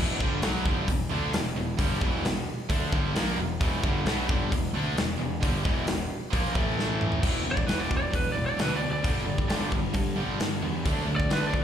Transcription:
Already playing: picked electric bass E1
0.00 overdriven electric guitar E2 B2 E3
0.20 picked electric bass G1, overdriven electric guitar G2 D3 G3, kick
0.42 picked electric bass B1, overdriven electric guitar B2 F#3 B3, snare, open hi-hat
0.65 picked electric bass G1, overdriven electric guitar G2 D3 G3, kick
0.88 picked electric bass E1, overdriven electric guitar E2 B2, kick, open hi-hat
1.11 picked electric bass D2, overdriven electric guitar D3 A3 D4
1.32 picked electric bass E1, overdriven electric guitar E2 B2, snare, open hi-hat
1.55 picked electric bass E1, overdriven electric guitar E2 B2
1.79 picked electric bass G1, overdriven electric guitar G2 D3 G3, kick, open hi-hat
2.01 picked electric bass E1, overdriven electric guitar E2 B2 E3, kick
2.24 picked electric bass E1, overdriven electric guitar E2 B2, snare, open hi-hat
2.70 picked electric bass D2, overdriven electric guitar D3 A3 D4, kick, open hi-hat
2.92 picked electric bass G1, overdriven electric guitar G2 D3 G3, kick
3.15 picked electric bass A#1, overdriven electric guitar A#2 F3 A#3, snare, open hi-hat
3.36 picked electric bass E1, overdriven electric guitar E2 B2
3.60 picked electric bass E1, overdriven electric guitar E2 B2 E3, kick, open hi-hat
3.83 picked electric bass G1, overdriven electric guitar G2 D3 G3, kick
4.05 picked electric bass B1, overdriven electric guitar B2 F#3 B3, snare, open hi-hat
4.29 picked electric bass G1, overdriven electric guitar G2 D3 G3, kick
4.52 picked electric bass E1, overdriven electric guitar E2 B2, kick, open hi-hat
4.73 picked electric bass D2, overdriven electric guitar D3
4.77 overdriven electric guitar A3 D4
4.97 picked electric bass E1, overdriven electric guitar E2 B2, snare, open hi-hat
5.18 picked electric bass E1, distorted electric guitar E2 B2
5.22 overdriven electric guitar E2 B2
5.43 picked electric bass G1, overdriven electric guitar G2 D3 G3, kick, open hi-hat
5.65 picked electric bass E1, overdriven electric guitar E2 B2 E3, kick
5.86 picked electric bass E1, overdriven electric guitar E2 B2, snare, open hi-hat
6.33 picked electric bass A#1, overdriven electric guitar A#2 F3 A#3, kick, open hi-hat
6.55 picked electric bass A1, overdriven electric guitar A2 E3 A3, kick
6.79 snare
7.01 mid tom
7.12 floor tom
7.23 picked electric bass E1, overdriven electric guitar E2 B2 E3, kick, crash
7.44 picked electric bass E1, overdriven electric guitar E2 B2
7.51 lead electric guitar D5
7.57 kick
7.67 picked electric bass E1, overdriven electric guitar E2 B2 E3, lead electric guitar B4, snare, open hi-hat
7.80 lead electric guitar D5
7.91 overdriven electric guitar E2 B2, kick
7.97 lead electric guitar D5
8.11 picked electric bass E1, distorted electric guitar E2, kick, open hi-hat
8.15 overdriven electric guitar E2 B2, lead electric guitar B4
8.32 picked electric bass E1, overdriven electric guitar E2, lead electric guitar D5
8.37 overdriven electric guitar B2
8.46 lead electric guitar D5
8.59 picked electric bass D2, overdriven electric guitar E2 B2 E3, lead electric guitar B4, snare, open hi-hat
8.76 lead electric guitar D5
8.81 overdriven electric guitar E2 B2, distorted electric guitar E3
8.91 lead electric guitar D5
9.03 picked electric bass G1, overdriven electric guitar G2 D3 G3, kick, open hi-hat
9.08 distorted electric guitar G3
9.25 picked electric bass G1, overdriven electric guitar G2 D3
9.38 kick
9.48 picked electric bass G1, overdriven electric guitar G2 D3 G3, snare, open hi-hat
9.70 picked electric bass G1, overdriven electric guitar G2 D3, kick
9.94 picked electric bass G2, overdriven electric guitar G2 D3, kick, open hi-hat
10.16 picked electric bass G1, overdriven electric guitar G2 D3 G3
10.39 picked electric bass G1, overdriven electric guitar G2 D3, snare, open hi-hat
10.62 picked electric bass E2, overdriven electric guitar G2 D3, distorted electric guitar G3
10.85 picked electric bass D2, overdriven electric guitar D3 A3 D4, kick, open hi-hat
11.07 picked electric bass D2, overdriven electric guitar D3 A3
11.16 lead electric guitar D5, kick
11.29 picked electric bass D2, overdriven electric guitar D3 A3 D4, lead electric guitar B4, snare, open hi-hat
11.47 lead electric guitar D5
11.54 overdriven electric guitar D3 A3, kick

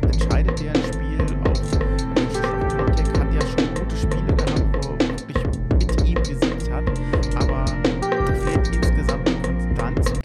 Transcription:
Already playing: cello section D4
0.03 808-style bass A1, cello section A2, kick
0.09 cello section E3, tambourine
0.21 cross-stick, closed hi-hat
0.30 kick, tambourine
0.41 cello section A4
0.48 cello section C4, cross-stick
0.57 808-style bass E1, closed hi-hat, tambourine
0.75 snare
0.84 cross-stick
0.92 808-style bass A1, closed hi-hat
1.19 808-style bass G1, cross-stick
1.28 closed hi-hat
1.45 kick, cross-stick
1.55 tambourine
1.63 closed hi-hat
1.66 closed hi-hat
1.68 closed hi-hat
1.70 kick, closed hi-hat, tambourine
1.81 cross-stick
1.99 808-style bass E1, closed hi-hat, tambourine
2.17 cross-stick, snare
2.34 digital synth lead G4, closed hi-hat, tambourine
2.44 cross-stick
2.52 808-style bass G1
2.61 kick
2.70 closed hi-hat
2.79 cross-stick
2.87 808-style bass A1, kick
2.97 tambourine
3.05 closed hi-hat
3.15 kick, cross-stick, tambourine
3.41 808-style bass E1, cross-stick, closed hi-hat, tambourine
3.58 snare
3.76 808-style bass A1, cross-stick, closed hi-hat
4.03 808-style bass G1
4.11 cross-stick, closed hi-hat
4.29 kick
4.38 cross-stick, tambourine
4.47 snare, closed hi-hat
4.56 kick, tambourine
4.74 cross-stick
4.82 808-style bass E1, closed hi-hat, tambourine
5.00 snare
5.10 cross-stick
5.18 closed hi-hat, tambourine
5.35 808-style bass E1, cross-stick
5.45 kick
5.53 808-style bass E1, closed hi-hat
5.71 808-style bass A#1, cello section A#2, kick
5.81 tambourine
5.89 cello section F3 A#4, cross-stick, closed hi-hat
5.98 kick, tambourine
6.16 cello section D4, cross-stick
6.24 808-style bass F1, closed hi-hat, tambourine
6.42 snare
6.52 cross-stick
6.60 808-style bass A#1, closed hi-hat
6.87 808-style bass F1, cross-stick
6.96 closed hi-hat
7.13 kick, cross-stick
7.23 tambourine
7.31 closed hi-hat
7.40 kick, tambourine
7.49 cross-stick
7.67 808-style bass F1, closed hi-hat, tambourine
7.85 cross-stick, snare
8.02 digital synth lead G4, closed hi-hat, tambourine
8.12 cross-stick
8.20 808-style bass F1
8.29 kick
8.38 closed hi-hat
8.40 closed hi-hat
8.43 closed hi-hat
8.45 cross-stick, closed hi-hat
8.47 closed hi-hat
8.49 closed hi-hat
8.51 closed hi-hat
8.53 808-style bass A#1, cello section C4, kick, closed hi-hat
8.65 tambourine
8.73 closed hi-hat
8.82 kick, cross-stick, tambourine
9.08 808-style bass F1, cross-stick, closed hi-hat, tambourine
9.26 snare
9.44 808-style bass A#1, cross-stick, closed hi-hat
9.71 808-style bass F1
9.79 cross-stick, closed hi-hat
9.97 kick
10.06 cross-stick, closed hi-hat, tambourine
10.15 closed hi-hat

